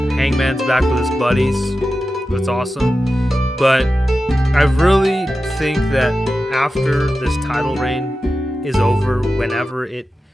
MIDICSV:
0, 0, Header, 1, 4, 480
1, 0, Start_track
1, 0, Key_signature, 1, "major"
1, 0, Tempo, 495868
1, 1261, Time_signature, 3, 2, 24, 8
1, 9400, End_track
2, 0, Start_track
2, 0, Title_t, "Mandolin"
2, 0, Program_c, 0, 25
2, 97, Note_on_c, 0, 71, 68
2, 309, Note_off_c, 0, 71, 0
2, 313, Note_on_c, 0, 74, 97
2, 568, Note_off_c, 0, 74, 0
2, 573, Note_on_c, 0, 72, 85
2, 790, Note_off_c, 0, 72, 0
2, 793, Note_on_c, 0, 69, 70
2, 855, Note_off_c, 0, 69, 0
2, 867, Note_on_c, 0, 69, 54
2, 928, Note_off_c, 0, 69, 0
2, 940, Note_on_c, 0, 69, 69
2, 1006, Note_off_c, 0, 69, 0
2, 1022, Note_on_c, 0, 69, 65
2, 1062, Note_off_c, 0, 69, 0
2, 1074, Note_on_c, 0, 69, 73
2, 1138, Note_off_c, 0, 69, 0
2, 1153, Note_on_c, 0, 69, 51
2, 1212, Note_off_c, 0, 69, 0
2, 1273, Note_on_c, 0, 71, 64
2, 1338, Note_off_c, 0, 71, 0
2, 1352, Note_on_c, 0, 71, 53
2, 1406, Note_off_c, 0, 71, 0
2, 1418, Note_on_c, 0, 71, 43
2, 1481, Note_off_c, 0, 71, 0
2, 1492, Note_on_c, 0, 71, 37
2, 1556, Note_off_c, 0, 71, 0
2, 1579, Note_on_c, 0, 71, 46
2, 1622, Note_off_c, 0, 71, 0
2, 1634, Note_on_c, 0, 71, 35
2, 1693, Note_off_c, 0, 71, 0
2, 1718, Note_on_c, 0, 71, 44
2, 1767, Note_off_c, 0, 71, 0
2, 1778, Note_on_c, 0, 71, 46
2, 1842, Note_off_c, 0, 71, 0
2, 1852, Note_on_c, 0, 71, 52
2, 1916, Note_off_c, 0, 71, 0
2, 1946, Note_on_c, 0, 71, 46
2, 2002, Note_off_c, 0, 71, 0
2, 2013, Note_on_c, 0, 71, 49
2, 2066, Note_off_c, 0, 71, 0
2, 2076, Note_on_c, 0, 71, 57
2, 2131, Note_off_c, 0, 71, 0
2, 2710, Note_on_c, 0, 69, 82
2, 2779, Note_off_c, 0, 69, 0
2, 2967, Note_on_c, 0, 71, 67
2, 3177, Note_off_c, 0, 71, 0
2, 3202, Note_on_c, 0, 74, 89
2, 3433, Note_off_c, 0, 74, 0
2, 3466, Note_on_c, 0, 71, 84
2, 3667, Note_off_c, 0, 71, 0
2, 3681, Note_on_c, 0, 67, 62
2, 3911, Note_off_c, 0, 67, 0
2, 3949, Note_on_c, 0, 69, 75
2, 4147, Note_off_c, 0, 69, 0
2, 4168, Note_on_c, 0, 67, 78
2, 4221, Note_off_c, 0, 67, 0
2, 4233, Note_on_c, 0, 67, 62
2, 4296, Note_off_c, 0, 67, 0
2, 4307, Note_on_c, 0, 67, 67
2, 4374, Note_off_c, 0, 67, 0
2, 4391, Note_on_c, 0, 67, 53
2, 4445, Note_off_c, 0, 67, 0
2, 4457, Note_on_c, 0, 67, 65
2, 4505, Note_off_c, 0, 67, 0
2, 4517, Note_on_c, 0, 67, 48
2, 4577, Note_off_c, 0, 67, 0
2, 4636, Note_on_c, 0, 67, 86
2, 4866, Note_off_c, 0, 67, 0
2, 4885, Note_on_c, 0, 66, 79
2, 5091, Note_off_c, 0, 66, 0
2, 5102, Note_on_c, 0, 67, 67
2, 5166, Note_off_c, 0, 67, 0
2, 5177, Note_on_c, 0, 67, 52
2, 5247, Note_off_c, 0, 67, 0
2, 5258, Note_on_c, 0, 67, 68
2, 5313, Note_off_c, 0, 67, 0
2, 5325, Note_on_c, 0, 67, 57
2, 5378, Note_off_c, 0, 67, 0
2, 5390, Note_on_c, 0, 67, 66
2, 5429, Note_off_c, 0, 67, 0
2, 5440, Note_on_c, 0, 67, 56
2, 5514, Note_off_c, 0, 67, 0
2, 5561, Note_on_c, 0, 67, 83
2, 5819, Note_on_c, 0, 69, 65
2, 5831, Note_off_c, 0, 67, 0
2, 6035, Note_off_c, 0, 69, 0
2, 6064, Note_on_c, 0, 71, 96
2, 6296, Note_off_c, 0, 71, 0
2, 6325, Note_on_c, 0, 72, 82
2, 6384, Note_off_c, 0, 72, 0
2, 6548, Note_on_c, 0, 74, 85
2, 6613, Note_off_c, 0, 74, 0
2, 6635, Note_on_c, 0, 74, 59
2, 6691, Note_off_c, 0, 74, 0
2, 6703, Note_on_c, 0, 74, 74
2, 6766, Note_off_c, 0, 74, 0
2, 6778, Note_on_c, 0, 74, 65
2, 6836, Note_off_c, 0, 74, 0
2, 6854, Note_on_c, 0, 74, 68
2, 6907, Note_off_c, 0, 74, 0
2, 6922, Note_on_c, 0, 74, 63
2, 6975, Note_off_c, 0, 74, 0
2, 7030, Note_on_c, 0, 71, 72
2, 7285, Note_off_c, 0, 71, 0
2, 7296, Note_on_c, 0, 69, 61
2, 7495, Note_off_c, 0, 69, 0
2, 7514, Note_on_c, 0, 66, 64
2, 8204, Note_off_c, 0, 66, 0
2, 8459, Note_on_c, 0, 69, 88
2, 8698, Note_off_c, 0, 69, 0
2, 8724, Note_on_c, 0, 67, 64
2, 8784, Note_off_c, 0, 67, 0
2, 8936, Note_on_c, 0, 71, 84
2, 9190, Note_off_c, 0, 71, 0
2, 9194, Note_on_c, 0, 74, 82
2, 9400, Note_off_c, 0, 74, 0
2, 9400, End_track
3, 0, Start_track
3, 0, Title_t, "Nylon-string guitar"
3, 0, Program_c, 1, 24
3, 0, Note_on_c, 1, 50, 55
3, 279, Note_off_c, 1, 50, 0
3, 286, Note_on_c, 1, 60, 44
3, 294, Note_on_c, 1, 62, 38
3, 299, Note_on_c, 1, 66, 54
3, 676, Note_off_c, 1, 60, 0
3, 680, Note_off_c, 1, 62, 0
3, 683, Note_off_c, 1, 66, 0
3, 766, Note_on_c, 1, 60, 42
3, 773, Note_on_c, 1, 62, 40
3, 780, Note_on_c, 1, 66, 49
3, 1157, Note_off_c, 1, 60, 0
3, 1159, Note_off_c, 1, 62, 0
3, 1165, Note_off_c, 1, 66, 0
3, 1255, Note_on_c, 1, 55, 53
3, 1725, Note_off_c, 1, 55, 0
3, 1749, Note_on_c, 1, 66, 41
3, 1751, Note_on_c, 1, 67, 40
3, 1755, Note_on_c, 1, 71, 43
3, 2131, Note_off_c, 1, 67, 0
3, 2132, Note_off_c, 1, 66, 0
3, 2135, Note_off_c, 1, 71, 0
3, 2229, Note_on_c, 1, 66, 38
3, 2238, Note_on_c, 1, 67, 30
3, 2238, Note_on_c, 1, 71, 39
3, 2614, Note_off_c, 1, 66, 0
3, 2618, Note_off_c, 1, 71, 0
3, 2620, Note_off_c, 1, 67, 0
3, 2715, Note_on_c, 1, 59, 47
3, 3180, Note_off_c, 1, 59, 0
3, 3194, Note_on_c, 1, 69, 38
3, 3195, Note_on_c, 1, 71, 41
3, 3197, Note_on_c, 1, 74, 42
3, 3577, Note_off_c, 1, 71, 0
3, 3577, Note_off_c, 1, 74, 0
3, 3578, Note_off_c, 1, 69, 0
3, 3670, Note_on_c, 1, 69, 39
3, 3682, Note_on_c, 1, 71, 38
3, 3686, Note_on_c, 1, 74, 46
3, 4053, Note_off_c, 1, 69, 0
3, 4061, Note_off_c, 1, 74, 0
3, 4062, Note_off_c, 1, 71, 0
3, 4155, Note_on_c, 1, 60, 58
3, 4615, Note_off_c, 1, 60, 0
3, 4638, Note_on_c, 1, 72, 37
3, 4638, Note_on_c, 1, 74, 39
3, 4645, Note_on_c, 1, 76, 46
3, 5014, Note_off_c, 1, 74, 0
3, 5015, Note_off_c, 1, 72, 0
3, 5019, Note_off_c, 1, 76, 0
3, 5110, Note_on_c, 1, 72, 36
3, 5114, Note_on_c, 1, 74, 36
3, 5119, Note_on_c, 1, 76, 49
3, 5489, Note_off_c, 1, 72, 0
3, 5491, Note_off_c, 1, 74, 0
3, 5494, Note_off_c, 1, 76, 0
3, 5582, Note_on_c, 1, 57, 63
3, 6045, Note_off_c, 1, 57, 0
3, 6058, Note_on_c, 1, 67, 48
3, 6062, Note_on_c, 1, 69, 39
3, 6070, Note_on_c, 1, 72, 48
3, 6443, Note_off_c, 1, 67, 0
3, 6444, Note_off_c, 1, 69, 0
3, 6445, Note_off_c, 1, 72, 0
3, 6534, Note_on_c, 1, 67, 44
3, 6539, Note_on_c, 1, 69, 35
3, 6540, Note_on_c, 1, 72, 42
3, 6920, Note_off_c, 1, 67, 0
3, 6922, Note_off_c, 1, 69, 0
3, 6923, Note_off_c, 1, 72, 0
3, 7011, Note_on_c, 1, 50, 60
3, 7480, Note_off_c, 1, 50, 0
3, 7491, Note_on_c, 1, 60, 43
3, 7497, Note_on_c, 1, 62, 39
3, 7502, Note_on_c, 1, 66, 40
3, 7880, Note_off_c, 1, 60, 0
3, 7881, Note_off_c, 1, 62, 0
3, 7886, Note_off_c, 1, 66, 0
3, 7962, Note_on_c, 1, 60, 38
3, 7971, Note_on_c, 1, 62, 38
3, 7975, Note_on_c, 1, 66, 41
3, 8355, Note_off_c, 1, 60, 0
3, 8361, Note_off_c, 1, 66, 0
3, 8362, Note_off_c, 1, 62, 0
3, 8459, Note_on_c, 1, 55, 55
3, 8928, Note_off_c, 1, 55, 0
3, 8936, Note_on_c, 1, 64, 48
3, 8939, Note_on_c, 1, 67, 35
3, 8944, Note_on_c, 1, 71, 48
3, 9325, Note_off_c, 1, 67, 0
3, 9326, Note_off_c, 1, 64, 0
3, 9329, Note_off_c, 1, 71, 0
3, 9400, End_track
4, 0, Start_track
4, 0, Title_t, "Upright bass"
4, 0, Program_c, 2, 32
4, 0, Note_on_c, 2, 38, 99
4, 444, Note_off_c, 2, 38, 0
4, 773, Note_on_c, 2, 38, 84
4, 1088, Note_off_c, 2, 38, 0
4, 1261, Note_on_c, 2, 31, 84
4, 1887, Note_off_c, 2, 31, 0
4, 2212, Note_on_c, 2, 42, 62
4, 2530, Note_off_c, 2, 42, 0
4, 2700, Note_on_c, 2, 35, 82
4, 3329, Note_off_c, 2, 35, 0
4, 3675, Note_on_c, 2, 35, 73
4, 3985, Note_off_c, 2, 35, 0
4, 4149, Note_on_c, 2, 36, 95
4, 4769, Note_off_c, 2, 36, 0
4, 5100, Note_on_c, 2, 34, 78
4, 5411, Note_off_c, 2, 34, 0
4, 5578, Note_on_c, 2, 33, 94
4, 6201, Note_off_c, 2, 33, 0
4, 6536, Note_on_c, 2, 36, 80
4, 6848, Note_off_c, 2, 36, 0
4, 7022, Note_on_c, 2, 38, 79
4, 7646, Note_off_c, 2, 38, 0
4, 7987, Note_on_c, 2, 38, 72
4, 8298, Note_off_c, 2, 38, 0
4, 8460, Note_on_c, 2, 31, 101
4, 9087, Note_off_c, 2, 31, 0
4, 9400, End_track
0, 0, End_of_file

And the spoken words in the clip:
Hangman's back with his buddies. That's awesome. But I really think that after this title reign is over, whenever it